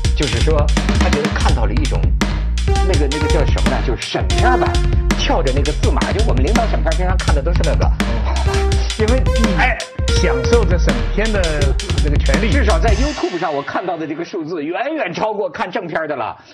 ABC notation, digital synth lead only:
X:1
M:4/4
L:1/16
Q:"Swing 16ths" 1/4=166
K:Ablyd
V:1 name="Digital synth lead"
z16 | z12 z G G z | z2 B B z8 z3 F- | F4- F z8 z3 |
z16 | z12 z G G z | z6 c2 z6 z B- | B4- B z8 z3 |
z16 | z16 |]